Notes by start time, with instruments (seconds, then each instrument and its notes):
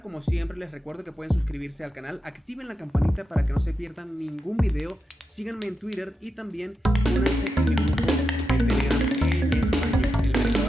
0.28 kick, closed hi-hat
0.58 closed hi-hat
0.69 closed hi-hat
0.94 closed hi-hat
1.10 closed hi-hat
1.30 kick
1.41 closed hi-hat
1.51 closed hi-hat
1.61 closed hi-hat
1.82 closed hi-hat
1.92 closed hi-hat
2.23 closed hi-hat
2.33 closed hi-hat
2.64 closed hi-hat
2.74 closed hi-hat
2.79 closed hi-hat
2.84 closed hi-hat
2.90 closed hi-hat
2.95 kick
3.02 kick
3.05 kick, closed hi-hat
3.08 kick
3.15 closed hi-hat
3.26 closed hi-hat
3.36 kick
3.56 kick, closed hi-hat
3.87 closed hi-hat
3.98 closed hi-hat
4.28 closed hi-hat
4.39 closed hi-hat
4.59 kick
4.69 closed hi-hat
4.80 closed hi-hat
4.90 closed hi-hat
5.11 closed hi-hat
5.21 closed hi-hat
5.62 closed hi-hat
5.93 closed hi-hat
6.85 fm bass A#1, synth arpeggio sound G#3, kick, closed hi-hat
6.95 finger snap, closed hi-hat
7.06 synth arpeggio sound A#3, snare, closed hi-hat
7.16 synth arpeggio sound C4, closed hi-hat
7.26 synth arpeggio sound C#4, finger snap, snare, closed hi-hat
7.47 finger snap, closed hi-hat
7.57 fm bass D#2, synth arpeggio sound C4, closed hi-hat
7.67 synth arpeggio sound A#3, closed hi-hat
7.78 synth arpeggio sound G#3, finger snap, closed hi-hat
7.88 kick, closed hi-hat
7.93 kick
7.98 synth arpeggio sound A#3, finger snap, kick, closed hi-hat
8.03 kick
8.08 synth arpeggio sound C4, snare, closed hi-hat
8.19 synth arpeggio sound C#4, closed hi-hat
8.29 finger snap, closed hi-hat
8.39 closed hi-hat
8.50 fm bass A#1, synth arpeggio sound C4, finger snap, closed hi-hat
8.60 synth arpeggio sound A#3, closed hi-hat
8.70 synth arpeggio sound G#3, snare, closed hi-hat
8.73 snare
8.75 snare
8.78 finger snap, snare
8.80 snare, closed hi-hat
8.83 snare
8.86 snare
8.88 synth arpeggio sound A#3, snare
8.91 snare, closed hi-hat
9.01 synth arpeggio sound C4, finger snap, closed hi-hat
9.04 finger snap
9.08 synth arpeggio sound C#4, finger snap
9.11 finger snap, closed hi-hat
9.15 finger snap, closed hi-hat
9.18 fm bass D#2, finger snap, closed hi-hat
9.22 closed hi-hat
9.25 closed hi-hat
9.28 finger snap, closed hi-hat
9.32 closed hi-hat
9.35 closed hi-hat
9.42 synth arpeggio sound C4
9.52 synth arpeggio sound A#3, finger snap, kick, closed hi-hat
9.63 synth arpeggio sound G#3, kick, closed hi-hat
9.73 snare, closed hi-hat
9.83 synth arpeggio sound A#3, finger snap, closed hi-hat
9.86 closed hi-hat
9.88 closed hi-hat
9.91 synth arpeggio sound C4, kick, closed hi-hat
9.93 fm bass F1, closed hi-hat
10.04 synth arpeggio sound C#4, finger snap, closed hi-hat
10.14 fm bass G#1, closed hi-hat
10.19 kick
10.24 closed hi-hat
10.35 synth arpeggio sound B3, finger snap, snare, closed hi-hat
10.37 snare, closed hi-hat
10.40 snare, closed hi-hat
10.42 synth arpeggio sound A#3, snare, closed hi-hat
10.45 snare, closed hi-hat
10.47 snare, closed hi-hat
10.50 snare, closed hi-hat
10.52 synth arpeggio sound G#3, finger snap, snare, closed hi-hat
10.55 snare